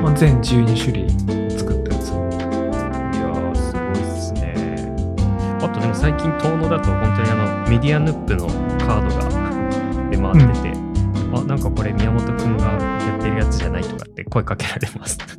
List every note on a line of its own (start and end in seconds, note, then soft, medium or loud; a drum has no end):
0.00 0.23 G2 medium
0.00 0.40 A#3 soft
0.00 0.26 C4 medium
0.00 0.40 E4 medium
0.00 0.40 A4 medium
0.05 0.24 C2 medium
0.05 closed hi-hat soft
0.25 0.45 C2 medium
0.25 1.06 C3 soft
0.25 0.46 A#3 medium
0.25 kick medium
0.25 closed hi-hat soft
0.46 1.04 C2 medium
0.46 0.85 A#3 medium
0.46 closed hi-hat soft
0.66 1.07 A#3 soft
0.66 1.07 E4 medium
0.66 1.08 A4 medium
0.66 cross-stick soft
0.66 closed hi-hat soft
0.88 closed hi-hat soft
1.07 1.88 G2 soft
1.07 1.66 G2 medium
1.07 kick medium
1.07 closed hi-hat soft
1.27 1.86 A#3 medium
1.27 1.86 E4 medium
1.27 1.87 A4 medium
1.27 cross-stick medium
1.27 closed hi-hat soft
1.50 closed hi-hat soft
1.70 1.89 C2 medium
1.70 kick soft
1.70 closed hi-hat soft
1.90 2.09 F2 medium
1.90 2.70 F3 soft
1.90 2.49 A3 soft
1.90 2.73 C4 medium
1.90 2.49 E4 soft
1.90 2.49 G4 medium
1.90 2.68 C5 medium
1.90 kick medium
1.90 cross-stick medium
1.90 closed hi-hat soft
2.11 2.68 F2 medium
2.11 closed hi-hat soft
2.31 closed hi-hat soft
2.51 3.09 A3 medium
2.51 3.10 E4 medium
2.51 3.10 G4 medium
2.51 cross-stick soft
2.51 closed hi-hat soft
2.70 3.30 C2 medium
2.70 3.52 C3 soft
2.70 2.90 D4 medium
2.70 2.91 D5 medium
2.70 kick medium
2.70 closed hi-hat soft
2.91 3.30 C4 medium
2.91 3.30 C5 medium
2.91 closed hi-hat soft
3.13 3.68 A3 soft
3.13 3.68 E4 soft
3.13 3.69 G4 medium
3.13 cross-stick medium
3.13 closed hi-hat soft
3.32 3.53 F2 medium
3.32 3.55 C4 medium
3.32 3.53 C5 medium
3.32 closed hi-hat soft
3.53 3.73 F2 medium
3.53 4.34 F3 soft
3.53 3.73 B3 medium
3.53 3.75 B4 medium
3.53 kick medium
3.53 closed hi-hat soft
3.74 4.32 F2 medium
3.74 4.13 B3 medium
3.74 4.14 B4 medium
3.74 closed hi-hat soft
3.94 4.36 A3 soft
3.94 4.36 E4 soft
3.94 4.36 G4 medium
3.94 cross-stick medium
3.94 closed hi-hat soft
4.15 closed hi-hat soft
4.35 4.94 C2 medium
4.35 5.16 C3 medium
4.35 kick medium
4.35 closed hi-hat soft
4.55 5.14 A3 medium
4.55 5.14 E4 medium
4.55 5.15 G4 medium
4.55 cross-stick medium
4.55 closed hi-hat soft
4.77 closed hi-hat soft
4.98 5.17 F2 medium
4.98 closed hi-hat soft
5.17 5.98 G2 soft
5.17 5.38 G2 medium
5.17 5.76 F3 soft
5.17 5.76 A#3 soft
5.17 6.03 A#3 medium
5.17 5.77 C4 medium
5.17 5.97 A#4 medium
5.17 kick medium
5.17 cross-stick medium
5.17 closed hi-hat soft
5.39 5.97 G2 medium
5.39 closed hi-hat soft
5.60 closed hi-hat soft
5.79 6.38 F3 medium
5.79 6.38 A#3 medium
5.79 6.38 C4 medium
5.79 cross-stick medium
5.79 closed hi-hat soft
6.00 6.59 D2 medium
6.00 6.80 D3 medium
6.00 6.63 D4 loud
6.00 6.62 D5 medium
6.00 kick medium
6.00 closed hi-hat soft
6.21 closed hi-hat soft
6.41 6.97 F3 soft
6.41 6.97 A#3 soft
6.41 6.97 C4 medium
6.41 cross-stick medium
6.41 closed hi-hat soft
6.63 6.82 G2 medium
6.63 8.23 D4 loud
6.63 8.23 D5 medium
6.63 closed hi-hat soft
6.82 7.63 G2 soft
6.82 7.03 G2 medium
6.82 kick medium
6.82 closed hi-hat soft
7.03 7.61 G2 medium
7.03 closed hi-hat soft
7.24 7.62 F3 medium
7.24 7.62 A#3 soft
7.24 7.62 C4 medium
7.24 cross-stick medium
7.24 closed hi-hat soft
7.46 closed hi-hat soft
7.64 8.24 D2 medium
7.64 8.45 D3 soft
7.64 7.77 F3 medium
7.64 7.77 A#3 soft
7.64 7.78 C4 medium
7.64 kick medium
7.64 closed hi-hat soft
7.86 8.44 F3 medium
7.86 8.44 A#3 medium
7.86 8.44 C4 medium
7.86 cross-stick medium
7.86 closed hi-hat soft
8.07 closed hi-hat soft
8.28 8.46 D2 medium
8.28 kick soft
8.28 closed hi-hat soft
8.47 8.66 C2 medium
8.47 9.27 C3 soft
8.47 8.88 E3 soft
8.47 8.89 B3 soft
8.47 9.33 B3 medium
8.47 8.88 D4 soft
8.47 9.26 B4 medium
8.47 kick medium
8.47 cross-stick medium
8.47 closed hi-hat soft
8.67 9.25 C2 medium
8.67 closed hi-hat soft
8.89 closed hi-hat soft
9.09 9.67 E3 medium
9.09 9.68 B3 medium
9.09 9.68 D4 medium
9.09 cross-stick medium
9.09 closed hi-hat soft
9.29 10.09 G2 soft
9.29 9.88 G2 medium
9.29 9.54 D4 medium
9.29 9.51 D5 medium
9.29 kick medium
9.29 closed hi-hat soft
9.51 9.93 C4 medium
9.51 9.92 C5 medium
9.51 closed hi-hat soft
9.70 10.26 E3 soft
9.70 10.26 B3 medium
9.70 10.26 D4 medium
9.70 cross-stick medium
9.70 closed hi-hat soft
9.92 10.11 C2 medium
9.92 10.17 C4 medium
9.92 10.12 C5 medium
9.92 closed hi-hat soft
10.11 10.32 C2 medium
10.11 10.92 C3 soft
10.11 kick medium
10.11 closed hi-hat soft
10.15 10.34 B3 medium
10.15 10.34 B4 medium
10.33 10.90 C2 medium
10.33 10.72 B3 medium
10.33 10.72 B4 medium
10.33 closed hi-hat soft
10.53 11.11 E3 medium
10.53 11.12 B3 soft
10.53 11.12 D4 medium
10.53 cross-stick soft
10.53 closed hi-hat soft
10.74 closed hi-hat soft
10.94 11.74 G2 medium
10.94 11.52 G2 medium
10.94 kick medium
10.94 closed hi-hat soft
11.14 11.73 E3 medium
11.14 11.73 B3 medium
11.14 11.73 D4 medium
11.14 cross-stick medium
11.14 closed hi-hat soft
11.36 closed hi-hat soft
11.57 11.75 C2 medium
11.57 closed hi-hat soft
11.76 11.96 C2 medium
11.76 12.56 C3 soft
11.76 12.17 A#3 soft
11.76 12.59 A#3 medium
11.76 12.17 E4 soft
11.76 12.55 A#4 medium
11.76 kick medium
11.76 cross-stick medium
11.76 closed hi-hat soft
11.97 12.55 C2 medium
11.97 closed hi-hat soft
12.18 closed hi-hat soft
12.37 12.96 A#3 medium
12.37 12.96 E4 medium
12.37 12.97 A4 medium
12.37 cross-stick medium
12.37 closed hi-hat soft
12.57 13.39 G2 medium
12.57 13.17 G2 medium
12.57 12.79 D4 loud
12.57 12.79 D5 medium
12.57 kick medium
12.57 closed hi-hat soft
12.78 13.18 C4 medium
12.78 13.18 C5 medium
12.78 closed hi-hat soft
12.99 13.55 A#3 medium
12.99 13.55 E4 medium
12.99 13.55 A4 medium
12.99 cross-stick medium
12.99 closed hi-hat soft
13.19 13.40 C2 medium
13.19 13.41 C4 medium
13.19 13.39 C5 medium
13.19 closed hi-hat soft
13.39 13.60 C2 medium
13.39 13.99 C3 soft
13.39 13.61 A#3 medium
13.39 13.61 A#4 medium
13.39 kick soft
13.39 closed hi-hat soft
13.61 13.99 C2 medium
13.61 13.99 A#3 medium
13.61 13.99 A#4 medium
13.61 closed hi-hat soft
13.81 13.99 A#3 soft
13.81 13.99 E4 medium
13.81 13.99 A4 medium
13.81 cross-stick medium
13.81 closed hi-hat soft